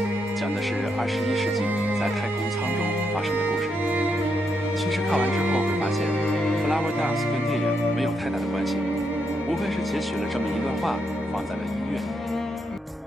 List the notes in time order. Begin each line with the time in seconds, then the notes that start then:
Already playing: G#2 G#3 A#4
0.05 G#4
0.54 C4
1.07 A#4
1.59 G#3 G#4 C5
2.12 G#4
2.63 F3 C5
3.16 D#3 G#4 A#4
3.69 G2 F4 A#4
4.23 D#4
4.75 G3
5.02 G4
5.27 F4
5.80 G#2 D#3 G4 C5
6.36 F4
6.92 A#2 D3 D5
7.54 F3 D4
8.19 D#2 G3 D4 A#4
9.49 G#3 D#4
10.14 G3
11.44 G#3
12.07 A#3
12.70 G3